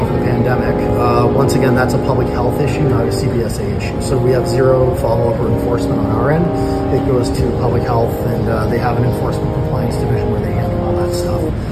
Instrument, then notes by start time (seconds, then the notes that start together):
french horn
Already playing: G#4
0.04 D3 F3 B3
2.74 G4
3.62 C#3 F3 A#3 F4
4.52 C4
4.95 C#5
5.39 D#3 G3 C#4 A#4
6.11 G#4
6.33 G3 C#4 G4
7.34 G#2 D#3 C4 G4
8.38 D#3 C4 G#4
9.91 G#4
10.42 F3 F4
11.39 G#2 D#3 D#4 C5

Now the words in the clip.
over the pandemic. Uh, once again, that's a public health issue, not a CBSA issue. So we have zero follow-up or enforcement on our end. It goes to public health, and uh, they have an enforcement compliance division where they handle all that stuff,